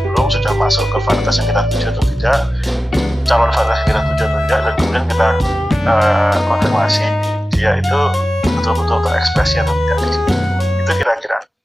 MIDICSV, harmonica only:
0, 0, Header, 1, 2, 480
1, 0, Start_track
1, 0, Tempo, 612245
1, 1584, Time_signature, 12, 3, 24, 8
1, 8648, End_track
2, 0, Start_track
2, 0, Title_t, "Harmonica"
2, 0, Program_c, 0, 22
2, 0, Note_on_c, 0, 64, 79
2, 115, Note_off_c, 0, 64, 0
2, 2561, Note_on_c, 0, 76, 84
2, 3962, Note_off_c, 0, 76, 0
2, 4010, Note_on_c, 0, 71, 62
2, 4230, Note_off_c, 0, 71, 0
2, 4251, Note_on_c, 0, 67, 67
2, 4471, Note_off_c, 0, 67, 0
2, 4481, Note_on_c, 0, 62, 73
2, 4706, Note_off_c, 0, 62, 0
2, 4720, Note_on_c, 0, 62, 80
2, 4962, Note_on_c, 0, 63, 79
2, 4973, Note_off_c, 0, 62, 0
2, 5884, Note_off_c, 0, 63, 0
2, 6152, Note_on_c, 0, 78, 94
2, 6385, Note_on_c, 0, 73, 80
2, 6397, Note_off_c, 0, 78, 0
2, 6640, Note_on_c, 0, 71, 71
2, 6652, Note_off_c, 0, 73, 0
2, 6873, Note_on_c, 0, 68, 68
2, 6884, Note_off_c, 0, 71, 0
2, 7101, Note_off_c, 0, 68, 0
2, 7113, Note_on_c, 0, 78, 73
2, 7349, Note_on_c, 0, 73, 74
2, 7361, Note_off_c, 0, 78, 0
2, 7593, Note_on_c, 0, 71, 84
2, 7605, Note_off_c, 0, 73, 0
2, 7827, Note_on_c, 0, 68, 71
2, 7838, Note_off_c, 0, 71, 0
2, 8058, Note_off_c, 0, 68, 0
2, 8069, Note_on_c, 0, 78, 97
2, 8310, Note_on_c, 0, 73, 80
2, 8322, Note_off_c, 0, 78, 0
2, 8555, Note_on_c, 0, 71, 70
2, 8567, Note_off_c, 0, 73, 0
2, 8648, Note_off_c, 0, 71, 0
2, 8648, End_track
0, 0, End_of_file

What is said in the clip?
belum, sudah masuk ke varietas yang kita tuju atau tidak, calon varietas yang kita tuju atau tidak, dan kemudian kita uh, konfirmasi dia itu betul-betul terekspresi atau tidak di situ. Itu kira-kira.